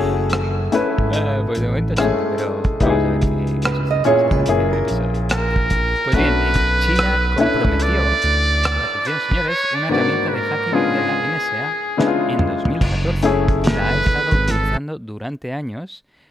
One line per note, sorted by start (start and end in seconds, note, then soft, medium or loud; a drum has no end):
0.00 0.69 F#1 loud
0.00 0.70 A3 medium
0.00 0.71 C#4 medium
0.00 0.72 E4 medium
0.00 2.83 F#4 medium
0.00 1.12 G#4 medium
0.30 cross-stick loud
0.30 closed hi-hat medium
0.72 0.84 G#1 soft
0.72 1.91 A3 medium
0.72 1.91 C#4 medium
0.72 1.92 E4 medium
0.72 1.92 B4 medium
0.72 closed hi-hat medium
0.98 1.46 G#1 medium
0.98 kick medium
1.13 closed hi-hat medium
1.55 2.12 A1 medium
1.55 closed hi-hat medium
1.96 2.06 G#3 medium
1.96 2.60 C#4 medium
1.96 2.61 E4 medium
1.96 2.61 G#4 medium
1.96 cross-stick loud
1.96 closed hi-hat medium
2.04 2.63 A3 medium
2.38 closed hi-hat medium
2.64 kick medium
2.64 closed hi-hat soft
2.80 4.02 C#2 medium
2.80 3.99 B3 medium
2.80 4.00 D#4 medium
2.80 4.00 E4 medium
2.80 2.90 G4 medium
2.80 kick loud
2.80 closed hi-hat medium
2.90 4.04 G#4 medium
3.22 kick medium
3.22 closed hi-hat medium
3.47 closed hi-hat soft
3.62 3.89 B4 medium
3.62 cross-stick loud
3.62 closed hi-hat medium
3.91 4.06 D#5 medium
4.04 4.17 C#2 soft
4.04 4.68 A#2 medium
4.04 4.47 C#4 medium
4.04 4.47 E4 medium
4.04 4.48 G#4 medium
4.04 4.31 C#5 medium
4.04 closed hi-hat medium
4.31 4.45 C#2 medium
4.31 4.71 B4 medium
4.31 kick medium
4.46 4.82 F#1 medium
4.46 5.00 A#3 medium
4.46 5.00 C#4 medium
4.46 5.00 E4 medium
4.46 5.01 G#4 medium
4.46 closed hi-hat medium
4.73 5.94 A#4 medium
4.88 5.95 A#1 medium
4.88 closed hi-hat medium
5.15 closed hi-hat soft
5.29 6.16 A#4 medium
5.29 cross-stick loud
5.29 closed hi-hat medium
5.56 kick medium
5.70 kick medium
5.70 closed hi-hat medium
5.96 closed hi-hat soft
6.12 7.35 B1 loud
6.12 6.46 A3 medium
6.12 6.47 C#4 medium
6.12 6.47 D4 medium
6.12 7.39 B4 loud
6.12 kick medium
6.12 closed hi-hat medium
6.16 6.47 F#4 medium
6.54 kick medium
6.54 closed hi-hat medium
6.95 cross-stick loud
6.95 closed hi-hat medium
7.38 7.50 C#2 soft
7.38 8.01 A3 medium
7.38 8.01 C#4 medium
7.38 8.02 D4 medium
7.38 8.02 E4 medium
7.38 7.84 B4 medium
7.38 closed hi-hat medium
7.65 8.13 C#2 medium
7.65 kick medium
7.80 9.08 D5 loud
7.80 closed hi-hat medium
8.22 8.79 D2 medium
8.22 closed hi-hat medium
8.63 cross-stick loud
8.63 closed hi-hat medium
9.05 9.50 B4 medium
9.05 closed hi-hat medium
9.31 kick medium
9.48 9.77 C#5 medium
9.75 9.90 D5 medium
9.89 11.08 G#2 medium
9.89 11.08 A#3 medium
9.89 10.72 B3 medium
9.89 10.73 D4 medium
9.89 11.09 F#4 medium
9.89 10.30 D5 medium
10.28 10.36 B4 medium
10.34 10.76 A#4 medium
10.72 11.04 C#3 medium
10.72 11.05 G#3 medium
10.72 11.05 B3 medium
10.72 11.05 D4 medium
10.72 11.06 F4 medium
10.72 12.40 G#4 medium
11.97 12.81 C#3 medium
11.97 12.81 G#3 medium
11.97 12.82 B3 medium
11.97 12.82 D4 medium
11.97 12.07 E4 medium
11.97 snare medium
12.07 12.86 F4 medium
12.39 mid tom medium
12.65 floor tom medium
12.81 14.02 F#1 loud
12.81 kick loud
12.81 crash loud
12.81 muted conga soft
13.22 13.85 A3 medium
13.22 13.85 C#4 medium
13.22 13.86 E4 medium
13.22 13.86 G#4 medium
13.22 closed hi-hat medium
13.48 kick loud
13.48 closed hi-hat soft
13.64 14.52 B4 medium
13.64 snare loud
13.64 closed hi-hat medium
14.06 14.17 G#1 soft
14.06 kick medium
14.06 closed hi-hat medium
14.06 high conga medium
14.06 low conga medium
14.31 14.78 G#1 loud
14.31 kick loud
14.31 closed hi-hat soft
14.48 14.78 A4 medium
14.48 closed hi-hat loud
14.48 high conga medium
14.74 muted conga soft